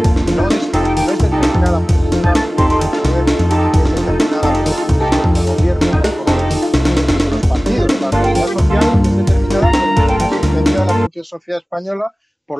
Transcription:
<<
  \new Staff \with { instrumentName = "Flute" } { \time 4/4 \key f \mixolydian \tempo 4 = 130 r4. r16 g''16 g''16 r4. r16 | r8. a''16 a''16 r16 c'''16 c'''16 r2 | r1 | r1 |
r4. r16 g''16 g''16 r4. r16 | r8. bes''4 g''16 g''16 r4. r16 | }
  \new Staff \with { instrumentName = "String section" } { \time 4/4 \key f \mixolydian r4. <ees' g' a'>16 r4 <ees' g' a'>16 r4 | r4. <ees' g' a'>16 r4. r16 <ees' g' a'>16 r16 | r4. <ees' g' a'>16 r4 <ees' g' a'>16 r4 | r4. <ees' g' a'>16 r2 r16 |
r4. <bes f' a'>16 r4 <bes f' a'>16 r4 | r4. <bes f' a'>16 r4. r16 <bes f' a'>16 r16 | }
  \new Staff \with { instrumentName = "Analog synth pad" } { \time 4/4 \key f \mixolydian <ees' f' a'>1~ | <ees' f' a'>1~ | <ees' f' a'>1~ | <ees' f' a'>1 |
<g d' f' bes'>1~ | <g d' f' bes'>1 | }
  \new Staff \with { instrumentName = "Tonewheel organ" } { \time 4/4 \key f \mixolydian r8 f16 ees'16 a16 r16 c'16 r16 ees16 f'16 r4. | r8 f16 ees'16 a16 r16 c'16 r16 ees16 f'16 r4. | r8 f16 ees'16 a16 r16 c'16 r16 ees16 f'16 r4. | r8 f16 ees'16 a16 r16 c'16 r16 ees16 f'16 r16 f16 r16 c'16 r16 a16 |
r8 g16 f'16 c'16 r16 d'16 r16 f16 g'16 r4. | r8 g16 f'16 c'16 r16 d'16 r16 f16 g'16 r4. | }
  \new Staff \with { instrumentName = "Picked electric bass" } { \clef bass \time 4/4 \key f \mixolydian f,,8 r16 f,,16 r8 f,,8 r8 c,8 r16 f,8 r16 | f,,8 r16 f,,16 r8 f,,8 r8 c,8 r16 f,8 r16 | f,,8 r16 f,,16 r8 f,,8 r8 c,8 r16 f,8 r16 | f,,8 r16 f,,16 r8 f,,8 r8 c,8. f,,8 r16 |
g,,8 r16 g,,16 r8 g,,8 r8 d,8 r16 g,8 r16 | g,,8 r16 g,,16 r8 g,,8 r8 d,8 r16 g,8 r16 | }
  \new DrumStaff \with { instrumentName = "Drums" } \drummode { \time 4/4 <bd cymr>16 sn16 <cymr sn>8 <cymr sn>16 sn16 cymr16 cymr16 hho16 cymr16 <bd cymr>8 <cymr sn>16 bd16 cymr8 | <bd cymr>8 <cymr sn>16 bd16 <cymr sn>8 <bd cymr>16 cymr16 cymr16 sn16 <cymr sn>8 <cymr sn>16 cymr16 cymr8 | <bd cymr>16 sn16 <cymr sn>8 <cymr sn>16 sn16 cymr16 cymr16 hho16 cymr16 <bd cymr>8 <cymr sn>16 bd16 hho16 cymr16 | <bd cymr>8 <cymr sn>16 bd16 <cymr sn>8 <cymr sn>16 cymr16 hho16 cymr16 <cymr sn>16 <cymr sn>16 <cymr sn>16 <cymr sn>16 <cymr sn>16 sn16 |
<bd cymr>16 sn16 <cymr sn>8 <cymr sn>16 sn16 cymr16 cymr16 hho16 cymr16 <bd cymr>8 <cymr sn>16 bd16 cymr8 | <bd cymr>8 <cymr sn>16 bd16 <cymr sn>8 <bd cymr>16 cymr16 cymr16 sn16 <cymr sn>8 <cymr sn>16 cymr16 cymr8 | }
>>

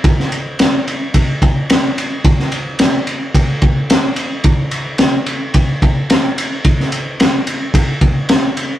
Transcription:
\new DrumStaff \with { instrumentName = "Drums" } \drummode { \time 4/4 \tempo 4 = 109 <bd cymr>16 sn16 cymr8 <cymr sn>8 cymr8 <bd cymr>8 <bd cymr>8 <cymr sn>8 cymr8 | <bd cymr>16 sn16 cymr8 <cymr sn>8 cymr8 <bd cymr>8 <bd cymr>8 <cymr sn>8 cymr8 | <bd cymr>8 cymr8 <cymr sn>8 cymr8 <bd cymr>8 <bd cymr>8 <cymr sn>8 cymr8 | <bd cymr>16 sn16 cymr8 <cymr sn>8 cymr8 <bd cymr>8 <bd cymr>8 <cymr sn>8 cymr8 | }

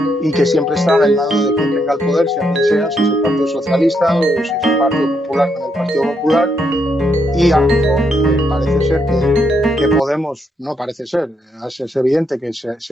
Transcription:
<<
  \new Staff \with { instrumentName = "Marimba" } { \time 3/4 \key fis \major \tempo 4 = 108 b'16 r16 gis'16 b'16 fis''16 cis''16 gis'16 r16 eis''16 r16 gis'16 r16 | b'16 r16 gis'16 b'16 fis''16 cis''16 gis'16 r16 eis''16 r16 gis'16 r16 | cis''16 r16 ais'16 cis''16 ais''16 dis''16 ais'16 r16 fis''16 cis''16 ais'16 r16 | cis''16 r16 ais'16 cis''16 ais''16 dis''16 ais'16 r16 fis''16 cis''16 ais'16 r16 |
\key des \mixolydian bes'16 des''16 aes'16 bes'16 f''16 ces''16 aes'16 r16 ees''16 bes'16 aes'16 r16 | bes'16 des''16 aes'16 bes'16 f''16 ces''16 aes'16 r16 ees''16 bes'16 aes'16 r16 | }
  \new Staff \with { instrumentName = "Vibraphone" } { \time 3/4 \key fis \major r8 b'16 r8. gis'16 r8 dis'16 r16 cis'16 | r8 b'16 r8. gis'16 r8 dis'16 r16 cis'16 | r8 cis''16 r8. ais'16 r8 dis'16 r16 cis'16 | r8 cis''16 r8. ais'16 r8 dis'16 r16 cis'16 |
\key des \mixolydian des'16 r8 ces''16 r8. bes'16 aes'16 r16 ees'16 r16 | des'16 r8 ces''16 r8. bes'16 aes'16 r16 ees'16 r16 | }
  \new Staff \with { instrumentName = "Cello" } { \clef bass \time 3/4 \key fis \major r8 eis16 r8 eis16 r16 gis16 r16 gis16 r16 dis16 | r8 eis16 r8 eis16 r16 gis16 r16 gis16 r16 dis16 | r8 eis16 r8 eis16 r16 ais16 r16 ais16 r16 dis16 | r8 eis16 r8 eis16 r16 ais16 r16 ais16 r16 dis16 |
\key des \mixolydian r8 f16 r8 f16 des16 bes16 r16 bes16 r16 ees16 | r8 f16 r8 f16 des16 bes16 r16 bes16 r16 ees16 | }
  \new Staff \with { instrumentName = "Double bass" } { \clef bass \time 3/4 \key fis \major r2. | r2. | r2. | r2. |
\key des \mixolydian des,2.~ | des,2. | }
>>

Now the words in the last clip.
y que siempre está al lado de quien tenga el poder, sea quien sea, si es el Partido Socialista o si es el Partido Popular con el Partido Popular. Y ahora mismo que parece ser que, Podemos, no parece ser, es, evidente que se,